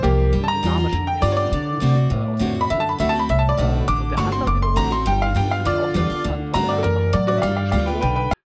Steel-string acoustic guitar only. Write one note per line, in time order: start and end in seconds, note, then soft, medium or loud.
0.04 0.32 F3 medium
0.33 0.61 G3 medium
0.63 0.77 G3 loud
0.63 0.78 B3 medium
0.63 0.76 F4 medium
0.78 0.93 B3 medium
0.78 0.92 F4 medium
0.93 1.49 D3 medium
1.22 1.50 G3 medium
1.22 1.51 B3 medium
1.22 1.51 F4 medium
1.53 1.79 D3 medium
1.80 1.95 D3 medium
1.80 1.96 A3 medium
1.80 1.96 C4 medium
1.80 1.94 F#4 medium
1.95 2.11 C4 medium
1.95 2.10 F#4 medium
2.10 2.67 A2 medium
2.39 2.54 D3 medium
2.39 2.54 A3 medium
2.39 2.55 C4 medium
2.39 2.53 F#4 loud
2.55 2.70 C4 soft
2.55 2.69 F#4 medium
2.70 2.97 D3 loud
2.98 3.13 D3 medium
2.98 3.14 A3 medium
2.98 3.14 C4 loud
2.98 3.13 F#4 loud
3.14 3.29 C4 medium
3.14 3.28 F#4 medium
3.29 3.85 A2 medium
3.57 3.86 D3 medium
3.57 3.87 A3 loud
3.57 3.87 C4 medium
3.57 3.87 F#4 medium
3.88 4.16 D3 medium
4.17 4.31 D3 medium
4.17 4.32 A3 medium
4.17 4.32 C4 loud
4.17 4.30 F#4 loud
4.31 4.47 C4 medium
4.31 4.46 F#4 medium
4.47 5.03 A2 medium
4.76 4.90 D3 loud
4.76 4.91 A3 medium
4.76 4.91 C4 medium
4.76 4.89 F#4 loud
4.90 5.06 C4 soft
4.90 5.05 F#4 medium
5.06 5.33 G3 medium
5.35 5.63 G3 medium
5.35 5.64 B3 medium
5.35 5.64 F4 loud
5.65 6.21 D3 medium
5.94 6.09 G3 medium
5.94 6.09 B3 medium
5.94 6.09 F4 loud
6.10 6.25 B3 medium
6.10 6.24 F4 medium
6.24 6.52 D3 loud
6.54 6.82 D3 medium
6.54 6.82 A3 medium
6.54 6.83 C4 loud
6.54 6.83 F#4 loud
6.84 7.12 E3 medium
7.13 7.41 F#3 medium
7.43 7.71 G3 loud
7.72 7.86 G3 medium
7.72 7.87 B3 medium
7.72 7.86 F4 medium
7.87 8.02 B3 soft
7.87 8.01 F4 medium
8.02 8.34 D3 medium